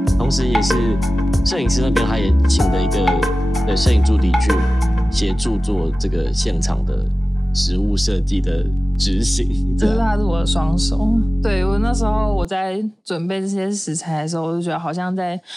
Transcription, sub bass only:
0, 0, Header, 1, 2, 480
1, 0, Start_track
1, 0, Key_signature, 3, "minor"
1, 0, Tempo, 631579
1, 55, Time_signature, 4, 2, 24, 8
1, 9460, End_track
2, 0, Start_track
2, 0, Title_t, "Sub bass"
2, 0, Program_c, 0, 38
2, 55, Note_on_c, 0, 30, 96
2, 1115, Note_off_c, 0, 30, 0
2, 1255, Note_on_c, 0, 30, 91
2, 1713, Note_off_c, 0, 30, 0
2, 1737, Note_on_c, 0, 37, 84
2, 1948, Note_off_c, 0, 37, 0
2, 1974, Note_on_c, 0, 30, 99
2, 2912, Note_off_c, 0, 30, 0
2, 2934, Note_on_c, 0, 37, 88
2, 3174, Note_on_c, 0, 35, 78
2, 3185, Note_off_c, 0, 37, 0
2, 3653, Note_on_c, 0, 33, 101
2, 3665, Note_off_c, 0, 35, 0
2, 3866, Note_off_c, 0, 33, 0
2, 3895, Note_on_c, 0, 30, 82
2, 9460, Note_off_c, 0, 30, 0
2, 9460, End_track
0, 0, End_of_file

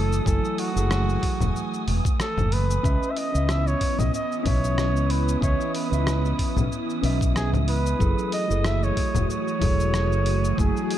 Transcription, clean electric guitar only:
0, 0, Header, 1, 2, 480
1, 0, Start_track
1, 0, Key_signature, 4, "minor"
1, 0, Tempo, 645161
1, 195, Time_signature, 4, 2, 24, 8
1, 8165, End_track
2, 0, Start_track
2, 0, Title_t, "Clean electric guitar"
2, 0, Program_c, 0, 27
2, 0, Note_on_c, 0, 54, 86
2, 0, Note_on_c, 0, 64, 83
2, 0, Note_on_c, 0, 69, 91
2, 0, Note_on_c, 0, 80, 75
2, 161, Note_off_c, 0, 54, 0
2, 166, Note_off_c, 0, 64, 0
2, 172, Note_off_c, 0, 80, 0
2, 177, Note_off_c, 0, 69, 0
2, 186, Note_on_c, 0, 54, 88
2, 192, Note_on_c, 0, 64, 79
2, 198, Note_on_c, 0, 80, 83
2, 203, Note_on_c, 0, 69, 99
2, 530, Note_off_c, 0, 54, 0
2, 533, Note_off_c, 0, 64, 0
2, 536, Note_off_c, 0, 80, 0
2, 539, Note_off_c, 0, 69, 0
2, 552, Note_on_c, 0, 54, 72
2, 562, Note_on_c, 0, 64, 64
2, 572, Note_on_c, 0, 68, 66
2, 584, Note_on_c, 0, 69, 80
2, 1362, Note_off_c, 0, 54, 0
2, 1367, Note_off_c, 0, 64, 0
2, 1372, Note_off_c, 0, 68, 0
2, 1378, Note_off_c, 0, 69, 0
2, 2107, Note_on_c, 0, 61, 94
2, 2112, Note_on_c, 0, 71, 84
2, 2118, Note_on_c, 0, 75, 76
2, 2123, Note_on_c, 0, 76, 93
2, 2450, Note_off_c, 0, 61, 0
2, 2453, Note_off_c, 0, 71, 0
2, 2456, Note_off_c, 0, 75, 0
2, 2458, Note_off_c, 0, 76, 0
2, 2471, Note_on_c, 0, 61, 73
2, 2481, Note_on_c, 0, 71, 62
2, 2493, Note_on_c, 0, 75, 67
2, 2505, Note_on_c, 0, 76, 82
2, 3281, Note_off_c, 0, 61, 0
2, 3287, Note_off_c, 0, 71, 0
2, 3292, Note_off_c, 0, 75, 0
2, 3297, Note_on_c, 0, 61, 84
2, 3298, Note_off_c, 0, 76, 0
2, 3308, Note_on_c, 0, 71, 80
2, 3319, Note_on_c, 0, 75, 76
2, 3331, Note_on_c, 0, 76, 93
2, 4000, Note_off_c, 0, 61, 0
2, 4005, Note_off_c, 0, 71, 0
2, 4011, Note_off_c, 0, 75, 0
2, 4017, Note_off_c, 0, 76, 0
2, 4024, Note_on_c, 0, 61, 89
2, 4030, Note_on_c, 0, 71, 81
2, 4036, Note_on_c, 0, 75, 82
2, 4040, Note_on_c, 0, 76, 97
2, 4369, Note_off_c, 0, 61, 0
2, 4372, Note_off_c, 0, 71, 0
2, 4375, Note_off_c, 0, 75, 0
2, 4377, Note_off_c, 0, 76, 0
2, 4389, Note_on_c, 0, 61, 76
2, 4399, Note_on_c, 0, 71, 68
2, 4409, Note_on_c, 0, 75, 64
2, 4420, Note_on_c, 0, 76, 80
2, 5200, Note_off_c, 0, 61, 0
2, 5205, Note_off_c, 0, 71, 0
2, 5211, Note_off_c, 0, 75, 0
2, 5216, Note_off_c, 0, 76, 0
2, 5217, Note_on_c, 0, 61, 88
2, 5227, Note_on_c, 0, 71, 77
2, 5238, Note_on_c, 0, 75, 79
2, 5249, Note_on_c, 0, 76, 94
2, 5920, Note_off_c, 0, 61, 0
2, 5925, Note_off_c, 0, 71, 0
2, 5931, Note_off_c, 0, 75, 0
2, 5936, Note_off_c, 0, 76, 0
2, 5941, Note_on_c, 0, 54, 91
2, 5947, Note_on_c, 0, 64, 84
2, 5953, Note_on_c, 0, 68, 89
2, 5958, Note_on_c, 0, 69, 100
2, 6288, Note_off_c, 0, 54, 0
2, 6291, Note_off_c, 0, 64, 0
2, 6294, Note_off_c, 0, 68, 0
2, 6296, Note_off_c, 0, 69, 0
2, 6307, Note_on_c, 0, 54, 77
2, 6318, Note_on_c, 0, 64, 68
2, 6328, Note_on_c, 0, 68, 65
2, 6340, Note_on_c, 0, 69, 76
2, 7119, Note_off_c, 0, 54, 0
2, 7125, Note_off_c, 0, 64, 0
2, 7130, Note_off_c, 0, 68, 0
2, 7134, Note_on_c, 0, 54, 85
2, 7136, Note_off_c, 0, 69, 0
2, 7146, Note_on_c, 0, 64, 78
2, 7156, Note_on_c, 0, 68, 74
2, 7167, Note_on_c, 0, 69, 93
2, 7839, Note_off_c, 0, 54, 0
2, 7844, Note_off_c, 0, 64, 0
2, 7849, Note_off_c, 0, 68, 0
2, 7855, Note_off_c, 0, 69, 0
2, 7863, Note_on_c, 0, 54, 82
2, 7868, Note_on_c, 0, 64, 82
2, 7874, Note_on_c, 0, 68, 79
2, 7880, Note_on_c, 0, 57, 94
2, 8165, Note_off_c, 0, 54, 0
2, 8165, Note_off_c, 0, 57, 0
2, 8165, Note_off_c, 0, 64, 0
2, 8165, Note_off_c, 0, 68, 0
2, 8165, End_track
0, 0, End_of_file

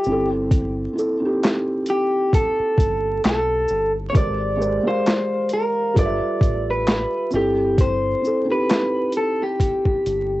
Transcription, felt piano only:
0, 0, Header, 1, 2, 480
1, 0, Start_track
1, 0, Key_signature, 0, "major"
1, 0, Tempo, 909091
1, 270, Time_signature, 4, 2, 24, 8
1, 5491, End_track
2, 0, Start_track
2, 0, Title_t, "Felt piano"
2, 0, Program_c, 0, 0
2, 0, Control_c, 0, 64, 127
2, 34, Note_on_c, 0, 60, 83
2, 38, Control_c, 0, 64, 0
2, 47, Note_on_c, 0, 64, 70
2, 62, Note_on_c, 0, 69, 90
2, 129, Control_c, 0, 64, 127
2, 428, Note_off_c, 0, 60, 0
2, 434, Note_off_c, 0, 64, 0
2, 442, Note_off_c, 0, 69, 0
2, 492, Note_on_c, 0, 60, 72
2, 504, Note_on_c, 0, 64, 68
2, 520, Note_on_c, 0, 69, 79
2, 588, Note_off_c, 0, 60, 0
2, 594, Note_off_c, 0, 64, 0
2, 602, Note_off_c, 0, 69, 0
2, 633, Note_on_c, 0, 60, 74
2, 644, Note_on_c, 0, 63, 54
2, 660, Note_on_c, 0, 67, 91
2, 675, Note_off_c, 0, 63, 0
2, 681, Note_on_c, 0, 64, 69
2, 1250, Note_off_c, 0, 60, 0
2, 1264, Note_off_c, 0, 67, 0
2, 1274, Note_off_c, 0, 64, 0
2, 2178, Note_on_c, 0, 56, 74
2, 2185, Note_on_c, 0, 67, 66
2, 2192, Note_on_c, 0, 70, 67
2, 2197, Control_c, 0, 64, 0
2, 2198, Note_on_c, 0, 72, 67
2, 2205, Note_on_c, 0, 74, 84
2, 2272, Control_c, 0, 64, 127
2, 2350, Note_off_c, 0, 56, 0
2, 2354, Note_off_c, 0, 67, 0
2, 2357, Note_off_c, 0, 70, 0
2, 2360, Note_off_c, 0, 72, 0
2, 2363, Note_off_c, 0, 74, 0
2, 2413, Note_on_c, 0, 56, 74
2, 2420, Note_on_c, 0, 67, 67
2, 2426, Note_on_c, 0, 70, 65
2, 2435, Note_on_c, 0, 72, 69
2, 2440, Note_on_c, 0, 74, 72
2, 2509, Note_off_c, 0, 56, 0
2, 2512, Note_off_c, 0, 67, 0
2, 2516, Note_off_c, 0, 70, 0
2, 2520, Note_off_c, 0, 72, 0
2, 2523, Note_off_c, 0, 74, 0
2, 2551, Note_on_c, 0, 56, 79
2, 2559, Note_on_c, 0, 67, 64
2, 2568, Note_on_c, 0, 70, 69
2, 2574, Note_on_c, 0, 72, 69
2, 2580, Note_on_c, 0, 77, 84
2, 3136, Note_on_c, 0, 55, 83
2, 3143, Note_off_c, 0, 56, 0
2, 3143, Note_on_c, 0, 65, 76
2, 3147, Note_off_c, 0, 67, 0
2, 3151, Note_on_c, 0, 69, 77
2, 3152, Note_off_c, 0, 70, 0
2, 3155, Note_off_c, 0, 72, 0
2, 3157, Note_on_c, 0, 71, 72
2, 3158, Note_off_c, 0, 77, 0
2, 3158, Control_c, 0, 64, 0
2, 3164, Note_on_c, 0, 74, 70
2, 3195, Note_off_c, 0, 74, 0
2, 3197, Note_on_c, 0, 76, 92
2, 3235, Control_c, 0, 64, 127
2, 3731, Note_off_c, 0, 55, 0
2, 3735, Note_off_c, 0, 65, 0
2, 3738, Note_off_c, 0, 69, 0
2, 3741, Note_off_c, 0, 71, 0
2, 3762, Note_off_c, 0, 76, 0
2, 3857, Note_on_c, 0, 60, 72
2, 3871, Note_on_c, 0, 64, 73
2, 3877, Control_c, 0, 64, 0
2, 3885, Note_on_c, 0, 69, 88
2, 3970, Control_c, 0, 64, 127
2, 4259, Note_off_c, 0, 60, 0
2, 4266, Note_off_c, 0, 64, 0
2, 4273, Note_off_c, 0, 69, 0
2, 4339, Note_on_c, 0, 60, 64
2, 4353, Note_on_c, 0, 64, 62
2, 4365, Note_on_c, 0, 69, 76
2, 4432, Note_off_c, 0, 60, 0
2, 4439, Note_off_c, 0, 64, 0
2, 4445, Note_off_c, 0, 69, 0
2, 4461, Note_on_c, 0, 60, 71
2, 4473, Note_on_c, 0, 63, 51
2, 4489, Note_on_c, 0, 67, 84
2, 4508, Note_on_c, 0, 64, 70
2, 4509, Note_off_c, 0, 63, 0
2, 5084, Note_off_c, 0, 60, 0
2, 5098, Note_off_c, 0, 67, 0
2, 5107, Note_off_c, 0, 64, 0
2, 5491, End_track
0, 0, End_of_file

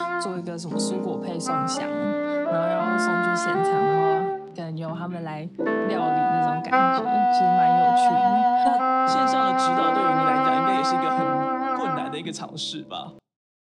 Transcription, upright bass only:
0, 0, Header, 1, 3, 480
1, 0, Start_track
1, 0, Key_signature, 0, "major"
1, 0, Tempo, 1047120
1, 325, Time_signature, 4, 2, 24, 8
1, 3683, Tempo, 1056338
1, 6025, End_track
2, 0, Start_track
2, 0, Title_t, "Upright bass"
2, 0, Program_c, 0, 32
2, 0, Note_on_c, 0, 34, 66
2, 140, Note_off_c, 0, 34, 0
2, 162, Note_on_c, 0, 33, 54
2, 313, Note_off_c, 0, 33, 0
2, 325, Note_on_c, 0, 34, 64
2, 1270, Note_off_c, 0, 34, 0
2, 1279, Note_on_c, 0, 38, 65
2, 2059, Note_off_c, 0, 38, 0
2, 2237, Note_on_c, 0, 36, 67
2, 3180, Note_off_c, 0, 36, 0
2, 3194, Note_on_c, 0, 31, 70
2, 4136, Note_off_c, 0, 31, 0
2, 4154, Note_on_c, 0, 36, 68
2, 5096, Note_off_c, 0, 36, 0
2, 5108, Note_on_c, 0, 31, 63
2, 5577, Note_off_c, 0, 31, 0
2, 5595, Note_on_c, 0, 37, 62
2, 6025, Note_off_c, 0, 37, 0
2, 6025, End_track
3, 0, Start_track
3, 0, Title_t, "Muted upright bass strokes"
3, 2079, Note_on_c, 9, 29, 32
3, 2124, Note_off_c, 9, 29, 0
3, 6025, End_track
0, 0, End_of_file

